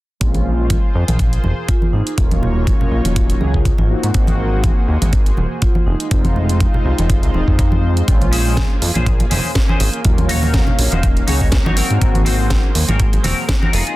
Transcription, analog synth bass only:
0.21 0.77 A#1 medium
0.95 1.04 F2 loud
1.08 1.39 A#1 medium
1.44 1.53 F1 medium
1.93 2.03 G#1 medium
2.18 2.74 D#1 medium
2.91 3.01 A#1 medium
3.05 3.35 D#1 medium
3.41 3.72 C#2 medium
3.79 3.95 G#1 medium
4.03 4.11 G#2 medium
4.15 4.71 G#1 medium
4.88 4.98 D#2 loud
5.02 5.32 G#1 medium
5.37 5.47 D#1 medium
5.87 5.96 F1 medium
6.11 6.67 F1 medium
6.85 6.94 C2 loud
6.99 7.22 F1 medium
7.23 7.31 C2 medium
7.34 7.44 D#1 medium
7.48 8.03 F2 medium
8.08 8.64 A#1 loud
8.82 8.91 F2 loud
8.96 9.26 A#1 medium
9.31 9.41 F1 medium
9.80 9.90 G#1 medium
10.05 10.61 D#1 medium
10.79 10.88 A#1 loud
10.92 11.22 D#1 loud
11.28 11.60 C#2 medium
11.66 11.82 G#1 medium
11.91 11.98 G#2 medium
12.02 12.58 G#1 loud
12.75 12.85 D#2 loud
12.89 13.19 G#1 medium
13.24 13.34 D#1 medium
13.73 13.83 F1 loud

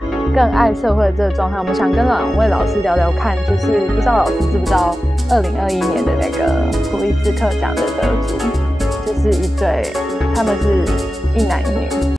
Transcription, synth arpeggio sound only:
0.01 0.04 E4 medium
0.38 0.42 C#4 medium
1.04 1.07 F#4 medium
1.30 1.35 C#5 loud
1.41 1.48 A4 medium
1.67 1.73 C#5 medium
1.82 1.89 C#4 loud
1.93 1.99 F#4 medium
2.08 2.11 A4 medium
2.45 2.48 C#4 medium
3.11 3.14 F#4 medium
3.37 3.42 C#5 loud
3.48 3.54 F#5 medium
3.63 3.68 C#4 medium
3.74 3.80 G#4 loud
3.89 3.93 G#4 medium
4.00 4.09 F#5 loud
4.15 4.19 A4 medium
4.51 4.55 B3 medium
5.18 5.25 B3 medium
5.44 5.49 G#4 loud
5.55 5.61 E4 medium
5.81 5.87 G#4 medium
5.96 6.03 B3 loud
6.07 6.13 C#4 medium
6.21 6.24 E4 medium
6.58 6.62 B3 medium
7.25 7.32 B3 medium
7.51 7.56 G#4 loud
7.62 7.68 E4 medium
7.88 7.94 G#4 medium
8.02 8.10 B3 loud
8.14 8.20 C#4 medium
8.28 8.31 E4 medium
8.65 8.69 C#4 medium
9.32 9.39 C#4 medium
9.58 9.62 C#5 loud
9.69 9.75 A4 medium
9.95 10.01 C#5 medium
10.09 10.17 C#4 loud
10.21 10.27 F#4 medium
10.35 10.38 A4 medium
10.72 10.76 C#4 medium
11.39 11.46 C#4 medium
11.65 11.69 C#5 loud
11.76 11.82 A4 medium
11.90 11.98 F#4 medium
12.01 12.08 C#4 loud

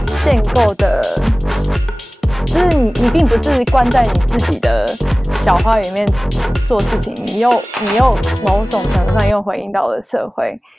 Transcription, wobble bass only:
0.07 0.30 D2 medium
0.31 0.54 E1 medium
0.55 0.66 E2 loud
1.16 1.38 F#1 loud
1.40 1.74 G1 loud
2.23 2.46 F#1 loud
2.47 2.70 E1 loud
2.95 3.18 E1 loud
3.19 3.54 D2 medium
3.80 3.90 E1 loud
3.91 4.14 E1 medium
4.15 4.38 E1 loud
4.39 4.50 E2 loud
5.00 5.22 F#1 loud
5.24 5.58 G1 loud
6.07 6.30 F#1 medium
6.31 6.54 E1 loud
6.79 7.02 E1 loud
7.99 8.22 E1 medium
8.23 8.34 E2 loud
8.84 9.06 F#1 loud

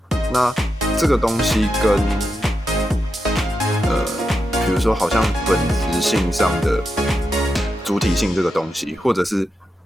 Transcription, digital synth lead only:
0.11 0.29 D#5 loud
0.81 0.99 D#5 loud
1.39 1.60 D#5 loud
1.62 1.72 G#5 medium
1.74 1.95 G#5 loud
1.97 2.26 F5 medium
2.67 2.85 D#5 medium
3.25 3.35 D#5 loud
3.37 3.57 F5 loud
3.60 3.78 G#5 loud
3.83 4.01 F5 loud
4.53 4.71 F5 medium
5.11 5.32 F5 loud
5.34 5.44 G#5 medium
5.46 5.67 G#5 loud
5.69 5.98 G#5 medium
6.39 6.57 F5 medium
6.97 7.15 G#5 loud
7.32 7.50 A#5 loud
7.55 7.68 D#5 loud
8.02 8.19 D#5 loud

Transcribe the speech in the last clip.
那这个东西跟呃。比如说，好像本质性上的主体性这个东西，或者是